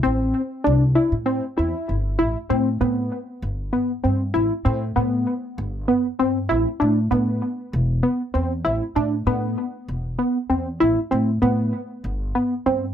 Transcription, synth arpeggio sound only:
X:1
M:7/8
L:1/8
Q:1/4=98
K:Am
V:1 name="Synth arpeggio sound"
C2 D E C E2 | E C B,2 z B, C | E C B,2 z B, C | E D B,2 z B, C |
E D B,2 z B, C | E C B,2 z B, C |]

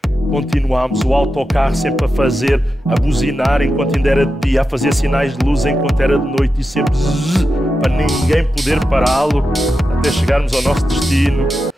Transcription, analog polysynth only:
X:1
M:4/4
L:1/16
Q:"Swing 16ths" 1/4=123
K:E
V:1 name="Analog polysynth"
[E,G,B,DF]2 [E,G,B,DF] z4 [E,G,B,DF]2 [E,G,B,DF] z2 [E,G,B,DG] [E,G,B,DF]3 | [E,G,B,DF]2 [E,G,B,DF] z4 [E,G,B,DF]2 [E,G,B,DF] z2 [E,G,B,DG] [E,A,B,CG]3 | [E,A,B,CG]2 [E,A,B,CG] z4 [E,A,B,CG]2 [E,A,B,CG] z2 [E,A,B,CA] [E,A,C=DF]3 | [E,A,C=DF]2 [E,A,CDF] z4 [E,A,CDF]2 [E,A,CDF] z2 [E,A,CDA] [E,A,CDF]3 |
[E,G,B,DF]2 [E,G,B,DF] z4 [E,G,B,DF]2 [E,G,B,DF] z2 [E,G,B,DG] [E,G,B,DF]3 | [E,G,B,DF]2 [E,G,B,DF] z4 [E,G,B,DF]2 [E,G,B,DF] z2 [E,G,B,DG] [E,A,B,CG]3 |]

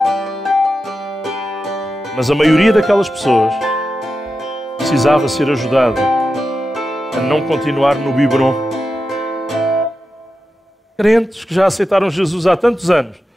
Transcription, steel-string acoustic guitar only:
X:1
M:6/8
L:1/8
Q:3/8=51
K:Am
V:1 name="Steel-string acoustic guitar"
[G,DGB] [DGB] [G,DGB] [G,DGB] [G,DGB] [DGB] | [F,A,CFc] [CFc] [A,CFc] [F,A,CFc] [A,CFc] [CFc] | [C,E,G,CEc] [G,CEc] [G,CEc] [C,E,G,CEc] [G,CEc] [G,CEc] | [A,,E,A,CEc] [A,CEc] [A,CEc] [A,,E,A,CEc] [A,CEc] [A,CEc] |
[A,,E,A,CEc] z4 z |]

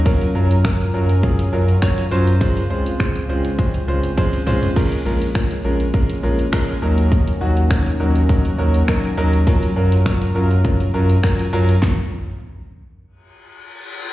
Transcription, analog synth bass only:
X:1
M:4/4
L:1/8
Q:1/4=102
K:Gblyd
V:1 name="Analog synth bass" clef=bass
E,, G,,2 G,,2 G,, z G,,- | G,, D,,2 D,,2 D,, z D,,- | D,, B,,,2 B,,,2 B,,, z E,,- | E,, E,,2 E,,2 E,, z E,,- |
E,, G,,2 G,,2 G,, z G,, | z8 |]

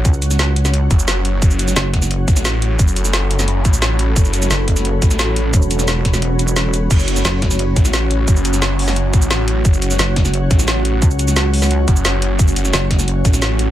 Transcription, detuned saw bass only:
X:1
M:4/4
L:1/8
Q:1/4=175
K:F#m
V:1 name="Detuned saw bass" clef=bass
z4 z F,,,3 | F,,,2 z3 A,,,3 | F,,,4- F,,, A,,,3 | F,,,2 z3 A,,,3 |
z8 | F,,,2 z3 A,,,3 | F,,,4- F,,, A,,,3 | F,,,2 z3 A,,,3 |
z4 z F,,,3 | F,,,2 z3 A,,,3 |]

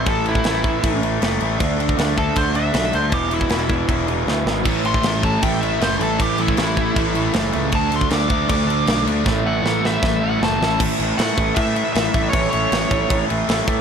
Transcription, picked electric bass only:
X:1
M:4/4
L:1/8
Q:1/4=156
K:Dlyd
V:1 name="Picked electric bass" clef=bass
A,,,2 A,,,2 A,,,2 F,,, A,,, | D,,2 D,,2 D,,2 B,,, D,, | E,,,2 E,,,2 E,,,2 D,, G,,, | A,,,2 A,,,2 A,,,2 F,,, A,,, |
A,,,2 A,,,2 A,,,2 F,,, C,, | D,,2 D,,2 D,,2 B,,, D,, | A,,,2 A,,,2 A,,,2 F,,, A,,, | A,,, A,,, A,, A,,, A,,2 A,,, A,,, |
A,,, A,,, A,,, A,,, A,,, A,,, A,,, A,, |]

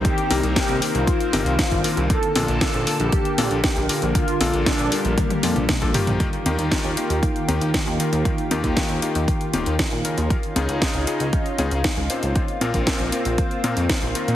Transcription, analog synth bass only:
X:1
M:4/4
L:1/16
Q:1/4=117
K:Eblyd
V:1 name="Analog synth bass" clef=bass
z2 C,, C,, z C,, z C,, z2 G,,, C,, z G,,, z C,, | z2 B,,, B,,, z B,,, z B,,, z2 B,,, B,,, z B,,, z B,,, | z2 B,,, B,,, z B,,, z B,,, z2 F,, B,,, z B,,, z B,,, | z2 E,, E,, z E,, z E,, z2 E,, E,, z E,, z E,, |
z2 E,, E,, z E,, z E,, z2 E,,, E,, z B,,, z E,, | z2 _D,, D,, z D,, z D,, z2 D,, D,, z D,, z D,, | z2 B,,, B,,, z B,,, z B,,, z2 B,, F,, z B,,, z B,, |]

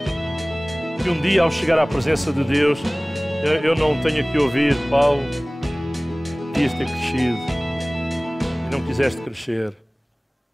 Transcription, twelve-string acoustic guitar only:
X:1
M:6/8
L:1/16
Q:3/8=65
K:Alyd
V:1 name="Twelve-string acoustic guitar"
[E,B,EA]2 [E,B,EA] [B,EA]2 [B,EA] [E,B,EA]2 [E,B,EA] [B,EA]2 [B,EA] | [F,,C,E,A,CA]2 [E,A,CA] [E,A,CA]2 [E,A,CA] [F,,C,E,A,CA]2 [E,A,CA] [E,A,CA]2 [E,A,CA] | [B,,E,B,EF]2 [E,B,EF] [B,EF]2 [B,EF] [B,,E,B,EF]2 [E,B,EF] [B,EF]2 [B,EF] | [E,B,EG]2 [E,B,EG] [B,EG]2 [B,EG] [E,B,EG]2 [E,B,EG] [B,EG]2 [B,EG] |
[E,B,EA]2 [E,B,EA] [B,EA]2 [B,EA] [E,B,EA]2 [E,B,EA] [B,EA]2 [B,EA] |]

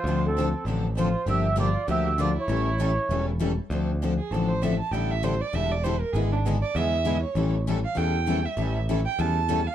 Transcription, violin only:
X:1
M:4/4
L:1/8
Q:"Swing" 1/4=197
K:Dm
V:1 name="Violin"
F C3 z2 F2 | G2 F2 G2 F E- | E4- E z3 | z3 ^G A c e a |
g e c d e d c B | ^G D z d e3 ^c- | ^c z2 f g3 e- | e z2 g a3 f |]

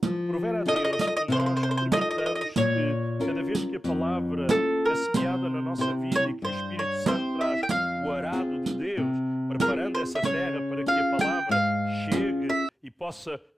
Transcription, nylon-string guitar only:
X:1
M:4/4
L:1/8
Q:1/4=95
K:Bbm
V:1 name="Nylon-string guitar"
F,2 [EF=A]2 C,2 [EFA]2 | B,,2 [DFB]2 F,,2 [B,DF]2 | [K:Cphr] C,2 [C,=EG]2 G,,2 [CEG]2 | F,,2 [CFA]2 C,2 [CFA]2 |
D,2 [DFA]2 A,,2 [DFA]2 |]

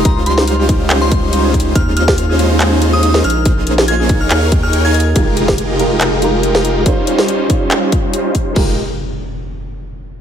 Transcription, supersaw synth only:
X:1
M:4/4
L:1/16
Q:"Swing 16ths" 1/4=141
K:Fm
V:1 name="Supersaw synth"
[G,DEFc]6 [G,DEFc]8- [G,DEFc]2 | [A,DEFc]6 [A,DEFc]8 z2 | [B,DEAc]6 [EABdf]4 [EABdg]3 [EABdf] z2 | [A,EFGB]6 [A,EFGB]8- [A,EFGB]2 |
[G,DEFc]6 [G,DEFc]8- [G,DEFc]2 | [A,EFGB]2 z12 z2 |]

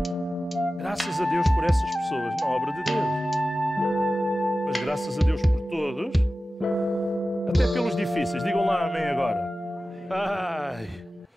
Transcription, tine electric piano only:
X:1
M:4/4
L:1/8
Q:1/4=64
K:F
V:1 name="Tine electric piano"
[F,CAd]6 [D,C^Fd_e]2 | [G,FA=B]6 [G,FABe]2 | [F,FAd]8 |]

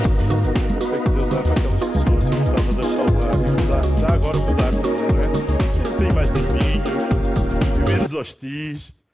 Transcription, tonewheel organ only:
X:1
M:4/4
L:1/16
Q:"Swing 16ths" 1/4=119
K:G#dor
V:1 name="Tonewheel organ"
[B,DFA]3 [B,DFA]3 [B,DFB]4- [B,DFB] [B,DFA] z2 [B,DEG]2- | [B,DEG]3 [B,DEG] z2 [B,DEG]8 z2 | z3 [A,CDG]3 [A,CDA]4- [A,CDA] [A,CDG] z2 [A,CE=G]2- | [A,CE=G]3 [A,CEG] z2 [A,CEG]8- [A,CEG]2 |]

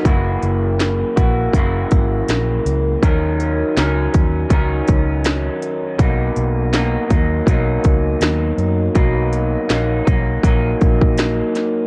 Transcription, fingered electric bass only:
X:1
M:4/4
L:1/8
Q:"Swing 16ths" 1/4=81
K:B
V:1 name="Fingered electric bass" clef=bass
F,,, F,,,2 A,,, F,,, G,,, A,,, C,, | D,,2 C,, D,, C,, C,,2 z | B,,, B,,,2 D,, B,,, C,, D,, F,, | B,,,2 A,,, B,,, A,,, A,,,2 z |]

